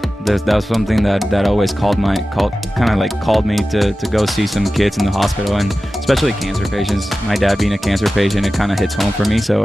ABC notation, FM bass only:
X:1
M:4/4
L:1/16
Q:"Swing 16ths" 1/4=127
K:Cmix
V:1 name="FM bass" clef=bass
z2 D,,2 z2 D,,, D,,2 z D,,2 D,,,2 D,,2 | z2 D,,2 z2 D,,, D,,2 z D,,2 D,,2 D,,2 | z2 D,,2 z2 D,,, D,,2 z D,,2 D,,,2 D,,2 | z2 D,,2 z2 D,,, D,,2 z D,,2 D,,,2 D,,2 |
z2 D,,2 z2 D,,, D,,2 z D,,2 D,,,2 D,,2 |]